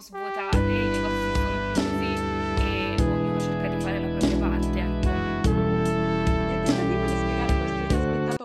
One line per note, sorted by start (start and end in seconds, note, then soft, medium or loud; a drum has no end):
0.14 0.56 G4 medium
0.52 1.71 G1 medium
0.52 1.72 G2 medium
0.52 2.95 E3 soft
0.52 1.36 G3 medium
0.52 2.97 G3 medium
0.52 2.95 B3 soft
0.52 5.41 B3 medium
0.52 1.36 D4 medium
0.52 2.95 D4 soft
0.52 5.41 D4 soft
0.52 5.41 E4 medium
0.52 1.37 E4 medium
0.52 2.95 G4 medium
0.52 1.37 B4 medium
0.52 1.79 B4 medium
0.52 kick medium
0.52 closed hi-hat medium
0.94 closed hi-hat soft
1.35 kick medium
1.35 closed hi-hat soft
1.75 2.54 D2 medium
1.75 2.59 G3 soft
1.75 2.59 D4 soft
1.75 2.60 E4 soft
1.75 2.60 G4 medium
1.75 3.02 A4 medium
1.75 snare medium
1.75 closed hi-hat medium
2.17 closed hi-hat soft
2.57 2.95 F#1 medium
2.57 kick medium
2.57 closed hi-hat soft
2.98 4.17 E1 medium
2.98 5.40 E3 medium
2.98 4.18 E3 soft
2.98 5.42 G#3 medium
2.98 3.82 G#3 medium
2.98 5.40 B3 soft
2.98 5.40 D4 soft
2.98 3.83 D4 medium
2.98 3.83 E4 medium
2.98 5.40 G#4 medium
2.98 3.92 G#4 medium
2.98 3.83 B4 medium
2.98 kick medium
2.98 closed hi-hat medium
3.40 closed hi-hat soft
3.81 closed hi-hat soft
4.21 4.99 B1 medium
4.21 5.05 G#3 medium
4.21 5.05 D4 medium
4.21 5.05 E4 medium
4.21 5.06 F#4 medium
4.21 snare medium
4.21 closed hi-hat medium
4.63 closed hi-hat soft
5.03 5.41 F#1 medium
5.03 5.43 F#4 medium
5.03 kick medium
5.03 closed hi-hat soft
5.44 6.63 E1 medium
5.44 6.64 E3 medium
5.44 7.87 E3 soft
5.44 6.28 G3 medium
5.44 7.89 G3 medium
5.44 7.87 A3 soft
5.44 7.89 A3 medium
5.44 6.28 C#4 medium
5.44 7.87 C#4 soft
5.44 7.89 C#4 medium
5.44 6.28 E4 medium
5.44 7.89 E4 medium
5.44 7.87 G4 medium
5.44 6.29 A4 medium
5.44 6.73 A4 medium
5.44 kick medium
5.44 closed hi-hat medium
5.85 closed hi-hat soft
6.27 kick medium
6.27 closed hi-hat soft
6.66 7.45 B1 medium
6.66 7.51 G3 soft
6.66 7.51 C#4 soft
6.66 7.51 E4 soft
6.66 7.52 A4 medium
6.66 snare medium
6.66 closed hi-hat medium
6.72 7.95 G4 medium
7.08 closed hi-hat soft
7.49 7.87 C#2 medium
7.49 kick medium
7.49 closed hi-hat soft
7.89 8.37 D2 medium
7.89 8.37 D3 medium
7.89 8.37 D3 soft
7.89 8.37 A3 soft
7.89 8.37 A3 medium
7.89 8.37 C4 soft
7.89 8.37 D4 medium
7.89 8.37 F#4 medium
7.89 8.37 A4 medium
7.89 7.97 B4 medium
7.89 8.37 F#5 medium
7.89 kick medium
7.89 closed hi-hat medium
7.93 8.37 F#4 medium
7.93 8.37 C5 medium
8.31 closed hi-hat soft